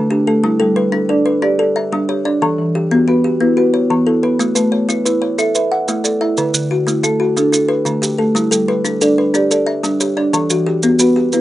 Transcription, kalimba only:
0.00 0.27 D3 medium
0.00 0.11 E4 medium
0.00 0.27 B4 medium
0.10 0.60 G4 medium
0.27 0.58 A4 medium
0.44 0.77 G3 medium
0.60 1.08 A4 medium
0.76 1.24 B4 medium
0.92 1.26 D4 medium
1.09 1.58 A4 medium
1.26 1.75 B4 medium
1.42 1.75 D4 medium
1.59 2.09 A4 medium
1.76 2.25 E5 medium
1.92 2.25 G3 medium
2.09 2.58 C#5 medium
2.25 2.58 D5 medium
2.42 2.75 E3 medium
2.75 3.23 G4 medium
2.91 3.24 B3 medium
3.08 3.56 F#4 medium
3.24 3.74 G4 medium
3.40 3.74 B3 medium
3.57 4.07 F#4 medium
3.74 4.23 C#5 medium
3.90 4.23 E3 medium
4.07 4.56 A4 medium
4.23 4.54 B4 medium
4.39 4.72 A3 medium
4.55 5.04 B4 medium
4.72 5.20 C#5 medium
4.89 5.22 E4 medium
5.05 5.54 B4 medium
5.22 5.71 C#5 medium
5.38 5.71 E4 medium
5.55 6.05 B4 medium
5.72 6.21 F#5 medium
5.88 6.21 A3 medium
6.04 6.54 D5 medium
6.21 6.54 E5 medium
6.38 6.71 D3 medium
6.71 7.19 F#4 medium
6.87 7.20 A3 medium
7.03 7.51 E4 medium
7.20 7.69 F#4 medium
7.37 7.70 A3 medium
7.52 8.02 E4 medium
7.68 8.18 B4 medium
7.85 8.19 D3 medium
8.02 8.52 G4 medium
8.18 8.50 A4 medium
8.35 8.68 G3 medium
8.51 9.00 A4 medium
8.68 9.17 B4 medium
8.85 9.18 D4 medium
9.02 9.50 A4 medium
9.18 9.68 B4 medium
9.34 9.67 D4 medium
9.51 10.00 A4 medium
9.66 10.16 E5 medium
9.83 10.17 G3 medium
10.01 10.50 C#5 medium
10.17 10.50 D5 medium
10.33 10.66 E3 medium
10.50 10.99 F#4 medium
10.66 11.15 G4 medium
10.83 11.16 B3 medium
11.00 11.41 F#4 medium
11.16 11.41 G4 medium
11.33 11.41 B3 medium

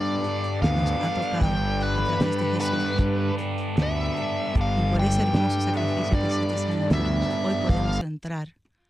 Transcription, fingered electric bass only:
0.00 0.15 G2 medium
0.62 0.94 D2 medium
1.41 2.04 G1 medium
2.20 2.82 G2 medium
2.99 3.30 G2 loud
3.78 4.08 D2 loud
4.56 5.18 G1 medium
5.33 5.96 G2 medium
6.12 6.44 G2 loud
6.90 7.22 D2 loud
7.69 8.01 G1 medium

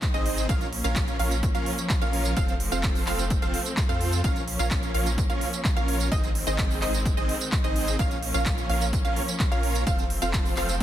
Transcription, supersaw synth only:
0.14 0.46 C4 medium
0.14 0.46 D#4 medium
0.14 0.46 G#4 medium
0.14 0.46 C5 medium
0.14 0.46 D#5 loud
0.49 0.67 C#4 loud
0.49 0.67 F4 medium
0.49 0.67 A#4 medium
0.49 0.67 C#5 medium
0.49 0.67 F5 loud
0.84 1.17 C#4 medium
0.84 1.17 F4 medium
0.84 1.17 A#4 medium
0.84 1.17 C#5 medium
0.84 1.17 F5 medium
1.19 1.37 C#4 medium
1.19 1.37 F4 medium
1.19 1.37 A#4 medium
1.19 1.37 C#5 medium
1.19 1.37 F5 medium
1.55 1.72 C#4 medium
1.55 1.72 F4 medium
1.55 1.72 A#4 medium
1.55 1.72 C#5 medium
1.55 1.72 F5 medium
2.01 2.34 C#4 medium
2.01 2.34 F4 medium
2.01 2.34 A#4 medium
2.01 2.34 C#5 medium
2.01 2.34 F5 loud
2.37 2.54 C4 loud
2.37 2.54 F4 medium
2.37 2.54 A4 medium
2.37 2.54 C5 medium
2.37 2.54 F5 loud
2.72 3.04 C4 medium
2.72 3.04 F4 medium
2.72 3.04 A4 medium
2.72 3.04 C5 medium
2.72 3.04 F5 medium
3.07 3.25 C4 medium
3.07 3.25 F4 medium
3.07 3.25 A4 medium
3.07 3.25 C5 medium
3.07 3.25 F5 medium
3.42 3.60 C4 medium
3.42 3.60 F4 medium
3.42 3.60 A4 medium
3.42 3.60 C5 medium
3.42 3.60 F5 medium
3.89 4.21 C4 medium
3.89 4.21 F4 medium
3.89 4.21 A4 medium
3.89 4.21 C5 medium
3.89 4.21 F5 medium
4.24 4.42 C#4 loud
4.24 4.42 F4 medium
4.24 4.42 A#4 medium
4.24 4.42 C#5 medium
4.24 4.42 F5 loud
4.59 4.92 C#4 medium
4.59 4.92 F4 medium
4.59 4.92 A#4 medium
4.59 4.92 C#5 medium
4.59 4.92 F5 medium
4.94 5.12 C#4 medium
4.94 5.12 F4 medium
4.94 5.12 A#4 medium
4.94 5.12 C#5 medium
4.94 5.12 F5 medium
5.30 5.47 C#4 medium
5.30 5.47 F4 medium
5.30 5.47 A#4 medium
5.30 5.47 C#5 medium
5.30 5.47 F5 medium
5.76 6.09 C#4 medium
5.76 6.09 F4 medium
5.76 6.09 A#4 medium
5.76 6.09 C#5 medium
5.76 6.09 F5 loud
6.12 6.29 C4 loud
6.12 6.29 D#4 medium
6.12 6.29 G#4 medium
6.12 6.29 C5 medium
6.12 6.29 D#5 loud
6.47 6.79 C4 medium
6.47 6.79 D#4 medium
6.47 6.79 G#4 medium
6.47 6.79 C5 medium
6.47 6.79 D#5 medium
6.82 7.00 C4 medium
6.82 7.00 D#4 medium
6.82 7.00 G#4 medium
6.82 7.00 C5 medium
6.82 7.00 D#5 medium
7.17 7.35 C4 medium
7.17 7.35 D#4 medium
7.17 7.35 G#4 medium
7.17 7.35 C5 medium
7.17 7.35 D#5 medium
7.64 7.96 C4 medium
7.64 7.96 D#4 medium
7.64 7.96 G#4 medium
7.64 7.96 C5 medium
7.64 7.96 D#5 loud
7.99 8.17 C#4 loud
7.99 8.17 F4 medium
7.99 8.17 A#4 medium
7.99 8.17 C#5 medium
7.99 8.17 F5 loud
8.34 8.67 C#4 medium
8.34 8.67 F4 medium
8.34 8.67 A#4 medium
8.34 8.67 C#5 medium
8.34 8.67 F5 medium
8.69 8.87 C#4 medium
8.69 8.87 F4 medium
8.69 8.87 A#4 medium
8.69 8.87 C#5 medium
8.69 8.87 F5 medium
9.05 9.22 C#4 medium
9.05 9.22 F4 medium
9.05 9.22 A#4 medium
9.05 9.22 C#5 medium
9.05 9.22 F5 medium
9.52 9.84 C#4 medium
9.52 9.84 F4 medium
9.52 9.84 A#4 medium
9.52 9.84 C#5 medium
9.52 9.84 F5 loud
9.87 10.04 C4 loud
9.87 10.04 F4 medium
9.87 10.04 A4 medium
9.87 10.04 C5 medium
9.87 10.04 F5 loud
10.22 10.54 C4 medium
10.22 10.54 F4 medium
10.22 10.54 A4 medium
10.22 10.54 C5 medium
10.22 10.54 F5 medium
10.57 10.75 C4 medium
10.57 10.75 F4 medium
10.57 10.75 A4 medium
10.57 10.75 C5 medium
10.57 10.75 F5 medium

